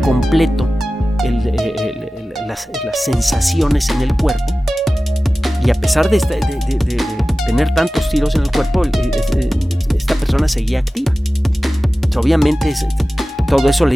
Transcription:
<<
  \new Staff \with { instrumentName = "Synth pluck" } { \time 4/4 \key f \minor \tempo 4 = 155 aes''8 g''4. aes''4 f''4 | ees''8 ees''4. f''4 ees''8 des''8 | f''8 g''4. aes''4 f''4 | des''8 ees''4. f''4 ees''8 des''8 |
aes''8 g''4. aes''4 f''4 | ees''8 ees''4. f''4 ees''8 des''8 | r1 | r1 |
aes''8 g''4. aes''4 f''4 | }
  \new Staff \with { instrumentName = "Ambient pad" } { \time 4/4 \key f \minor <aes aes' c'' ees''>1 | r1 | r1 | r1 |
r1 | r1 | r1 | r1 |
r1 | }
  \new Staff \with { instrumentName = "Synth keys" } { \time 4/4 \key f \minor <ees aes c' aes'>1 | r1 | r1 | r1 |
r1 | r1 | r1 | r1 |
r1 | }
  \new Staff \with { instrumentName = "808-style bass" } { \clef bass \time 4/4 \key f \minor aes,,8 aes,,4 aes,,8 r8 aes,,4 c,8 | r1 | f,,8 f,8. ees,,16 f,,4 f,,4 c,16 f,,16 | r8 des,4 des,4 des,8 des,4 |
aes,,8 aes,,4 aes,,8 r8 aes,,4 c,8 | r8 ees,,4 ees,,4 ees,,8 des,,4 | f,,8 f,8. ees,,16 f,,4 f,,4 c,16 f,,16 | r8 des,4 des,4 des,8 des,4 |
aes,,8 aes,,4 aes,,8 r8 aes,,4 c,8 | }
  \new DrumStaff \with { instrumentName = "Drums" } \drummode { \time 4/4 r4 r4 r4 r4 | r4 r4 r4 r4 | <cymc hh bd>16 hh16 <hh bd>16 hh16 hh16 hh16 <hh bd>16 hh16 <hc hh sn>16 hh16 bd16 <hh bd>16 hh16 hh16 hh8 | hh16 hh16 <hh bd>16 hh16 hh16 hh16 <hh bd>16 hh16 <hc hh sn>16 hh16 bd16 hh16 <hh bd>16 hh16 hh8 |
<hh bd>16 hh16 <hh bd>16 hh16 hh16 hh16 <hh bd>16 hh16 <hc hh sn>16 hh16 bd16 <hh bd>16 hh16 hh16 hh8 | hh16 hh16 <hc hh bd sn>16 hh16 hh16 hh16 <hh bd>16 hh16 <hc hh sn>16 hh16 bd16 hh16 <hh bd>16 hh16 hh32 hh32 hh32 hh32 | <hh bd>16 hh16 <hh bd>16 hh16 hh16 hh16 <hh bd>16 hh16 <hc hh sn>16 hh16 bd16 <hh bd>16 hh16 hh16 hh8 | hh16 hh16 <hh bd>16 hh16 hh16 hh16 <hh bd>16 hh16 <hc hh sn>16 hh16 bd16 hh16 <hh bd>16 hh16 hh8 |
<hh bd>16 hh16 <hh bd>16 hh16 hh16 hh16 <hh bd>16 hh16 <hc hh sn>16 hh16 bd16 <hh bd>16 hh16 hh16 hh8 | }
>>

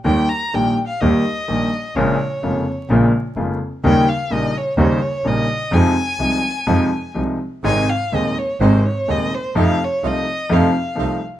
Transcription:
<<
  \new Staff \with { instrumentName = "Violin" } { \time 4/4 \key ees \mixolydian \tempo 4 = 126 g''8 bes''8 \tuplet 3/2 { g''8. r16 f''8 } ees''2 | des''2 r2 | g''8 f''8 ees''8 des''8 c''8 des''8 ees''4 | aes''2. r4 |
aes''8 f''8 ees''8 des''8 c''8 des''8 ees''8 c''8 | f''8 des''8 ees''4 f''4. r8 | }
  \new Staff \with { instrumentName = "Bandoneon" } { \time 4/4 \key ees \mixolydian r1 | r1 | r1 | r1 |
<aes c' ees'>8 r8 <aes c' ees'>8 r8 <aes c' ees'>8 r8 <aes c' ees'>8 r8 | <a ees' f'>8 r8 <a ees' f'>8 r8 <a ees' f'>8 r8 <a ees' f'>8 r8 | }
  \new Staff \with { instrumentName = "Grand piano" } { \clef bass \time 4/4 \key ees \mixolydian <ees, ees g bes g'>8 r8 <bes,, bes, ees g bes g'>8 r8 <ees, ees g bes g'>8 r8 <bes,, bes, ees g bes g'>8 r8 | <bes,, bes, des aes bes f'>8 r8 <f,, f, des aes bes f'>8 r8 <bes,, bes, des aes bes f'>8 r8 <f,, f, des aes bes f'>8 r8 | <ees, des ees g bes ees'>8 r8 <bes,, bes, des g bes ees'>8 r8 <ees, des ees g bes ees'>8 r8 <bes,, bes, des g bes ees'>8 r8 | <f, c f aes ees'>8 r8 <c, c f aes ees'>8 r8 <f, c f aes ees'>8 r8 <c, c f aes ees'>8 r8 |
<aes,, aes, c ees aes ees'>8 r8 <ees,, ees, c ees aes ees'>8 r8 <aes,, aes, c ees aes ees'>8 r8 <ees,, ees, c ees aes ees'>8 r8 | <f, c f a ees'>8 r8 <c, c f a ees'>8 r8 <f, c f a ees'>8 r8 <c, c f a ees'>8 r8 | }
  \new Staff \with { instrumentName = "Double bass" } { \clef bass \time 4/4 \key ees \mixolydian ees,8 r8 bes,,8 r8 ees,8 r8 bes,,8 r8 | bes,,8 r8 f,,8 r8 bes,,8 r8 f,,8 r8 | ees,8 r8 bes,,8 r8 ees,8 r8 bes,,8 r8 | f,8 r8 c,8 r8 f,8 r8 c,8 r8 |
aes,,8 r8 ees,8 r8 aes,,8 r8 ees,8 r8 | f,8 r8 c,8 r8 f,8 r8 c,8 r8 | }
>>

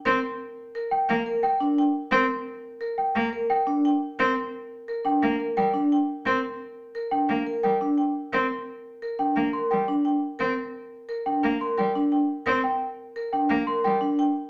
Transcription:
<<
  \new Staff \with { instrumentName = "Celesta" } { \time 6/4 \key g \minor \tempo 4 = 174 r2 r8 g''8 r4 g''8 r4. | r2 r8 g''8 r4 g''8 r4. | r2 r8 g''8 r4 g''8 r4. | r2 r8 g''8 r4 g''8 r4. |
r2 r8 g''8 r8 c'''8 g''8 r4. | r2 r8 g''8 r8 c'''8 g''8 r4. | r8 g''8 r4. g''8 r8 c'''8 g''8 r4. | }
  \new Staff \with { instrumentName = "Marimba" } { \time 6/4 \key g \minor bes'8 r4. bes'8 r4. bes'8 r8 g''8 r8 | bes'8 r4. bes'8 r4. bes'8 r8 g''8 r8 | bes'8 r4. bes'8 r4. bes'8 r8 g''8 r8 | bes'8 r4. bes'8 r4. bes'8 r8 g''8 r8 |
bes'8 r4. bes'8 r4. bes'8 r8 g''8 r8 | bes'8 r4. bes'8 r4. bes'8 r8 g''8 r8 | bes'8 r4. bes'8 r4. bes'8 r8 g''8 r8 | }
  \new Staff \with { instrumentName = "Vibraphone" } { \time 6/4 \key g \minor r2. r8 bes'8 r8 d'8 r4 | r2. r8 bes'8 r8 d'8 r4 | r2 r8 d'8 r8 bes'8 r8 d'8 r4 | r2 r8 d'8 r8 bes'8 r8 d'8 r4 |
r2 r8 d'8 r8 bes'8 r8 d'8 r4 | r2 r8 d'8 r8 bes'8 r8 d'8 r4 | r2 r8 d'8 r8 bes'8 r8 d'8 r4 | }
  \new Staff \with { instrumentName = "Cello" } { \time 6/4 \key g \minor c'8 r2 r8 bes8 r2 r8 | c'8 r2 r8 bes8 r2 r8 | c'8 r2 r8 bes8 r8 g8 r4. | c'8 r2 r8 bes8 r8 g8 r4. |
c'8 r2 r8 bes8 r8 g8 r4. | c'8 r2 r8 bes8 r8 g8 r4. | c'8 r2 r8 bes8 r8 g8 r4. | }
>>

